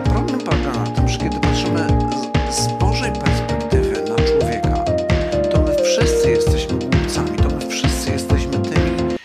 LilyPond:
<<
  \new Staff \with { instrumentName = "Soft synth lead" } { \time 4/4 \key bes \major \tempo 4 = 131 r1 | r1 | g'8 bes'4 f''4 ees''4 d''8 | ees''16 d''16 c''8 bes'2 r4 |
r1 | }
  \new Staff \with { instrumentName = "Synth keys" } { \time 4/4 \key bes \major <bes d' aes'>8 <bes d' aes'>8 <bes d' f'>8 <bes d' aes'>8 <bes d' g'>8 <bes d' aes'>8 <bes d' aes'>8 <bes d' aes'>8 | <bes d' aes'>8 <bes d' aes'>8 <bes d' aes'>8 <bes d' aes'>8 <bes d' aes'>8 <bes d' aes'>8 <bes d' aes'>8 <bes d' bes'>8 | <g ees' f'>8 <g ees' g'>8 <g ees' g'>8 <g ees' f'>8 <g ees' f'>8 <g ees' f'>8 <g ees' f'>8 <g ees' f'>8 | <g ees' f'>8 <g ees' f'>8 <g ees' f'>8 <g ees' f'>8 <g ees' g'>8 <g ees' f'>8 <g ees' f'>8 <g ees' f'>8 |
<a c' f'>8 <a c' f'>8 <a c' f'>8 <a c' f'>8 <a c' f'>8 <a c' f'>8 <a c' f'>8 <a c' f'>8 | }
  \new Staff \with { instrumentName = "Double bass" } { \clef bass \time 4/4 \key bes \major bes,,4~ bes,,16 r16 bes,,8 bes,,8 c,8 bes,,8 aes,,8 | bes,,4~ bes,,16 r16 bes,,8 bes,,8 c,8 bes,,8 d,8 | ees,4~ ees,16 r16 ees,8 ees,8 f,8 ees,8 d,8 | ees,4~ ees,16 r16 ees,8 ees,8 f,8 ees,8 ees,8 |
f,4~ f,16 r16 f,8 f,8 g,8 f,8 ees,8 | }
  \new DrumStaff \with { instrumentName = "Drums" } \drummode { \time 4/4 <hh bd>16 hh16 hh16 hh16 <hh bd sn>16 hh16 hh16 hh16 <hh bd>16 hh16 hh16 hh16 <hh bd sn>16 hh16 hh16 hh16 | <hh bd>16 hh16 hh16 hh16 <hh bd sn>16 hh16 hh16 hh16 <hh bd>16 hh16 hh16 hh16 <hh bd sn>16 hh16 hh16 hh16 | <hh bd>16 hh16 hh16 hh16 <hh bd sn>16 hh16 hh16 hh16 <hh bd>16 hh16 hh16 hh16 <hh bd sn>16 hh16 hh16 hh16 | <hh bd>16 hh16 hh16 hh16 <hh bd sn>16 hh16 hh16 hh16 <hh bd>16 hh16 hh16 hh16 <hh bd sn>16 hh16 hh16 hh16 |
<hh bd>16 hh16 hh16 hh16 <hh bd sn>16 hh16 hh16 hh16 <hh bd>16 hh16 hh16 hh16 <hh bd sn>16 hh16 hh16 hh16 | }
>>